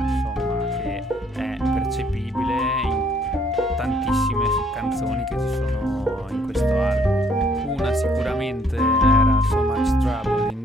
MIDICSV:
0, 0, Header, 1, 4, 480
1, 0, Start_track
1, 0, Key_signature, -3, "minor"
1, 0, Tempo, 494641
1, 344, Time_signature, 5, 3, 24, 8
1, 10191, End_track
2, 0, Start_track
2, 0, Title_t, "Flute"
2, 0, Program_c, 0, 73
2, 0, Note_on_c, 0, 80, 70
2, 349, Note_on_c, 0, 77, 69
2, 364, Note_off_c, 0, 80, 0
2, 1069, Note_off_c, 0, 77, 0
2, 1546, Note_on_c, 0, 79, 70
2, 1995, Note_off_c, 0, 79, 0
2, 2267, Note_on_c, 0, 82, 70
2, 2502, Note_on_c, 0, 84, 73
2, 2517, Note_off_c, 0, 82, 0
2, 2750, Note_on_c, 0, 79, 71
2, 2764, Note_off_c, 0, 84, 0
2, 3236, Note_on_c, 0, 77, 74
2, 3251, Note_off_c, 0, 79, 0
2, 3720, Note_on_c, 0, 79, 70
2, 3735, Note_off_c, 0, 77, 0
2, 3962, Note_on_c, 0, 84, 82
2, 3977, Note_off_c, 0, 79, 0
2, 4198, Note_off_c, 0, 84, 0
2, 4202, Note_on_c, 0, 84, 76
2, 4438, Note_on_c, 0, 80, 69
2, 4453, Note_off_c, 0, 84, 0
2, 4689, Note_on_c, 0, 79, 65
2, 4704, Note_off_c, 0, 80, 0
2, 4804, Note_on_c, 0, 77, 66
2, 4819, Note_off_c, 0, 79, 0
2, 5159, Note_off_c, 0, 77, 0
2, 5177, Note_on_c, 0, 72, 58
2, 5846, Note_off_c, 0, 72, 0
2, 6383, Note_on_c, 0, 75, 77
2, 7079, Note_on_c, 0, 79, 90
2, 7093, Note_off_c, 0, 75, 0
2, 7429, Note_off_c, 0, 79, 0
2, 7435, Note_on_c, 0, 77, 78
2, 7488, Note_off_c, 0, 77, 0
2, 7551, Note_on_c, 0, 75, 70
2, 8230, Note_off_c, 0, 75, 0
2, 8508, Note_on_c, 0, 84, 83
2, 9224, Note_on_c, 0, 80, 83
2, 9238, Note_off_c, 0, 84, 0
2, 9929, Note_off_c, 0, 80, 0
2, 9935, Note_on_c, 0, 80, 83
2, 10191, Note_off_c, 0, 80, 0
2, 10191, End_track
3, 0, Start_track
3, 0, Title_t, "Grand piano"
3, 0, Program_c, 1, 0
3, 0, Note_on_c, 1, 60, 59
3, 121, Note_off_c, 1, 60, 0
3, 354, Note_on_c, 1, 68, 63
3, 601, Note_off_c, 1, 68, 0
3, 831, Note_on_c, 1, 62, 58
3, 954, Note_off_c, 1, 62, 0
3, 1072, Note_on_c, 1, 70, 55
3, 1196, Note_off_c, 1, 70, 0
3, 1317, Note_on_c, 1, 60, 52
3, 1440, Note_off_c, 1, 60, 0
3, 1557, Note_on_c, 1, 60, 65
3, 1680, Note_off_c, 1, 60, 0
3, 1795, Note_on_c, 1, 67, 53
3, 2043, Note_off_c, 1, 67, 0
3, 2279, Note_on_c, 1, 60, 56
3, 2527, Note_off_c, 1, 60, 0
3, 2754, Note_on_c, 1, 67, 66
3, 3003, Note_off_c, 1, 67, 0
3, 3240, Note_on_c, 1, 62, 59
3, 3363, Note_off_c, 1, 62, 0
3, 3476, Note_on_c, 1, 70, 64
3, 3600, Note_off_c, 1, 70, 0
3, 3719, Note_on_c, 1, 60, 57
3, 3842, Note_off_c, 1, 60, 0
3, 3954, Note_on_c, 1, 60, 72
3, 4078, Note_off_c, 1, 60, 0
3, 4197, Note_on_c, 1, 68, 54
3, 4446, Note_off_c, 1, 68, 0
3, 4680, Note_on_c, 1, 60, 62
3, 4928, Note_off_c, 1, 60, 0
3, 5159, Note_on_c, 1, 67, 67
3, 5407, Note_off_c, 1, 67, 0
3, 5643, Note_on_c, 1, 60, 56
3, 5765, Note_off_c, 1, 60, 0
3, 5885, Note_on_c, 1, 70, 62
3, 6006, Note_off_c, 1, 70, 0
3, 6120, Note_on_c, 1, 60, 52
3, 6242, Note_off_c, 1, 60, 0
3, 6359, Note_on_c, 1, 58, 72
3, 6606, Note_off_c, 1, 58, 0
3, 6841, Note_on_c, 1, 67, 68
3, 6963, Note_off_c, 1, 67, 0
3, 7083, Note_on_c, 1, 58, 68
3, 7329, Note_off_c, 1, 58, 0
3, 7561, Note_on_c, 1, 67, 76
3, 7683, Note_off_c, 1, 67, 0
3, 7802, Note_on_c, 1, 58, 65
3, 7923, Note_off_c, 1, 58, 0
3, 8040, Note_on_c, 1, 67, 63
3, 8286, Note_off_c, 1, 67, 0
3, 8517, Note_on_c, 1, 60, 66
3, 8639, Note_off_c, 1, 60, 0
3, 8753, Note_on_c, 1, 60, 78
3, 9001, Note_off_c, 1, 60, 0
3, 9234, Note_on_c, 1, 68, 70
3, 9356, Note_off_c, 1, 68, 0
3, 9478, Note_on_c, 1, 60, 67
3, 9723, Note_off_c, 1, 60, 0
3, 9953, Note_on_c, 1, 68, 77
3, 10075, Note_off_c, 1, 68, 0
3, 10191, End_track
4, 0, Start_track
4, 0, Title_t, "Upright bass"
4, 0, Program_c, 2, 32
4, 0, Note_on_c, 2, 36, 65
4, 205, Note_off_c, 2, 36, 0
4, 347, Note_on_c, 2, 34, 83
4, 789, Note_off_c, 2, 34, 0
4, 822, Note_on_c, 2, 34, 60
4, 1042, Note_off_c, 2, 34, 0
4, 1181, Note_on_c, 2, 32, 59
4, 1511, Note_off_c, 2, 32, 0
4, 1539, Note_on_c, 2, 36, 70
4, 1986, Note_off_c, 2, 36, 0
4, 2027, Note_on_c, 2, 43, 60
4, 2355, Note_off_c, 2, 43, 0
4, 2381, Note_on_c, 2, 39, 59
4, 2603, Note_off_c, 2, 39, 0
4, 2748, Note_on_c, 2, 39, 84
4, 3192, Note_off_c, 2, 39, 0
4, 3229, Note_on_c, 2, 39, 65
4, 3448, Note_off_c, 2, 39, 0
4, 3590, Note_on_c, 2, 38, 61
4, 3917, Note_off_c, 2, 38, 0
4, 3950, Note_on_c, 2, 32, 76
4, 4393, Note_off_c, 2, 32, 0
4, 4430, Note_on_c, 2, 39, 63
4, 4757, Note_off_c, 2, 39, 0
4, 4796, Note_on_c, 2, 36, 63
4, 5013, Note_off_c, 2, 36, 0
4, 5156, Note_on_c, 2, 36, 83
4, 5596, Note_off_c, 2, 36, 0
4, 5635, Note_on_c, 2, 36, 57
4, 5852, Note_off_c, 2, 36, 0
4, 5996, Note_on_c, 2, 34, 64
4, 6320, Note_off_c, 2, 34, 0
4, 6352, Note_on_c, 2, 36, 83
4, 6793, Note_off_c, 2, 36, 0
4, 6830, Note_on_c, 2, 43, 67
4, 7156, Note_off_c, 2, 43, 0
4, 7188, Note_on_c, 2, 39, 75
4, 7407, Note_off_c, 2, 39, 0
4, 7554, Note_on_c, 2, 39, 96
4, 7993, Note_off_c, 2, 39, 0
4, 8026, Note_on_c, 2, 39, 72
4, 8245, Note_off_c, 2, 39, 0
4, 8387, Note_on_c, 2, 39, 80
4, 8713, Note_off_c, 2, 39, 0
4, 8742, Note_on_c, 2, 32, 92
4, 9185, Note_off_c, 2, 32, 0
4, 9220, Note_on_c, 2, 39, 73
4, 9548, Note_off_c, 2, 39, 0
4, 9577, Note_on_c, 2, 36, 77
4, 9798, Note_off_c, 2, 36, 0
4, 9936, Note_on_c, 2, 34, 96
4, 10191, Note_off_c, 2, 34, 0
4, 10191, End_track
0, 0, End_of_file